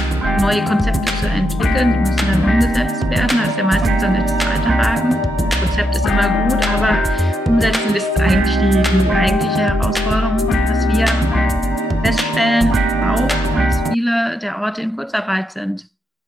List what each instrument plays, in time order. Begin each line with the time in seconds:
Already playing: analog synth bass C2, ambient pad D#3 G#3, clean electric guitar G#3 C4 D#4 F4 G4
0.11 high bongo, low conga, cabasa
0.21 analog synth bass F1, clean electric guitar G#3 C4 D#4, high conga
0.26 clean electric guitar F4 G4
0.39 kick, cabasa
0.52 low conga, cabasa
0.67 low conga, cabasa
0.80 analog synth bass F1, kick
0.94 kick, high bongo, high conga, low conga, cabasa
1.07 clap, cabasa
1.22 kick, low conga, cabasa
1.50 high bongo, cabasa
1.60 analog synth bass C2, clean electric guitar A#3 C4 D4, ambient pad D5 A#5, kick, high conga, cabasa
1.64 clean electric guitar D#4 G4
1.78 cabasa
1.91 high bongo
2.05 cabasa
2.19 clap, cabasa
2.33 high bongo, low conga, cabasa
2.43 analog synth bass C2, clean electric guitar A#3 C4 D4, high conga
2.47 clean electric guitar D#4 G4
2.61 kick, cabasa
2.74 analog synth bass G1, cabasa
2.89 cabasa
3.01 kick, high bongo, low conga
3.16 kick, high conga, low conga, cabasa
3.30 clap, cabasa
3.44 low conga, cabasa
3.72 analog synth bass G1, high bongo, low conga, cabasa
3.82 clean electric guitar A#3 C4 D4, kick, high conga, cabasa
3.86 clean electric guitar D#4 G4
4.00 cabasa
4.12 high bongo
4.28 cabasa
4.41 clap, cabasa
4.55 high bongo, low conga, cabasa
4.65 analog synth bass C2, clean electric guitar A#3 C4 D4, high conga
4.69 clean electric guitar D#4 G4
4.83 kick, cabasa
4.96 low conga, cabasa
5.11 low conga, cabasa
5.24 analog synth bass G1, kick
5.39 kick, high bongo, high conga, low conga, cabasa
5.52 analog synth bass C2, clap, cabasa
5.66 kick, low conga, cabasa
5.94 high bongo, cabasa
6.04 analog synth bass F1, clean electric guitar G#3 C4 D#4, ambient pad G4 D#5, kick, high conga, cabasa
6.08 clean electric guitar F4 G4
6.22 cabasa
6.35 high bongo
6.50 cabasa
6.63 clap, cabasa
6.77 high bongo, low conga, cabasa
6.87 analog synth bass F1, clean electric guitar G#3 C4 D#4, high conga
6.92 clean electric guitar F4 G4
7.05 kick, cabasa
7.18 analog synth bass F2, cabasa
7.33 cabasa
7.46 kick, high bongo, low conga
7.60 kick, high conga, low conga, cabasa
7.74 clap, cabasa
7.89 low conga, cabasa
8.16 analog synth bass C2, high bongo, low conga, cabasa
8.26 clean electric guitar G#3 C4 D#4, kick, high conga, cabasa
8.31 clean electric guitar F4 G4
8.44 cabasa
8.58 high bongo
8.72 cabasa
8.85 clap, cabasa
8.99 high bongo, low conga, cabasa
9.10 analog synth bass F1, clean electric guitar G#3 C4 D#4, high conga
9.14 clean electric guitar F4 G4
9.27 kick, cabasa
9.41 low conga, cabasa
9.55 low conga, cabasa
9.68 analog synth bass F1, kick
9.82 kick, high bongo, high conga, low conga, cabasa
9.96 clap, cabasa
10.11 kick, low conga, cabasa
10.39 high bongo, cabasa
10.48 analog synth bass C2, ambient pad D#3 D5 A#5, clean electric guitar A#3 C4 D4, kick, high conga, cabasa
10.53 clean electric guitar D#4 G4
10.67 cabasa
10.80 high bongo
10.94 cabasa
11.07 clap, cabasa
11.21 high bongo, low conga, cabasa
11.32 analog synth bass C2, clean electric guitar A#3 C4 D4, high conga
11.36 clean electric guitar D#4 G4
11.50 kick, cabasa
11.62 analog synth bass G1, cabasa
11.78 cabasa
11.90 kick, high bongo, low conga
12.05 kick, high conga, low conga, cabasa
12.18 clap, cabasa
12.33 low conga, cabasa
12.60 analog synth bass G1, high bongo, low conga, cabasa
12.71 clean electric guitar A#3 C4 D4, kick, high conga, cabasa
12.75 clean electric guitar D#4 G4
12.89 cabasa
13.02 high bongo
13.17 cabasa
13.30 clap, cabasa
13.45 high bongo, low conga, cabasa
13.54 analog synth bass C2, clean electric guitar A#3 C4 D4
13.58 clean electric guitar D#4 G4, high conga
13.72 kick, cabasa
13.85 low conga, cabasa